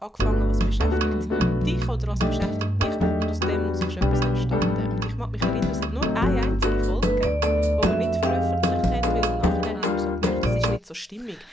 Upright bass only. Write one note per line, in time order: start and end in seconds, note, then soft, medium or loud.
0.19 0.76 G1 medium
0.80 1.36 D2 medium
1.40 2.35 B1 medium
2.40 2.78 G2 medium
2.81 3.00 F2 medium
3.00 3.95 E2 medium
4.01 4.58 B1 medium
4.61 5.56 A1 medium
5.62 6.00 D2 medium
6.02 6.21 A1 medium
6.22 7.17 G1 medium
7.22 7.79 D2 medium
7.83 8.77 F2 medium
8.83 9.39 A#1 medium
9.43 10.37 D#2 medium
10.43 10.79 A#1 loud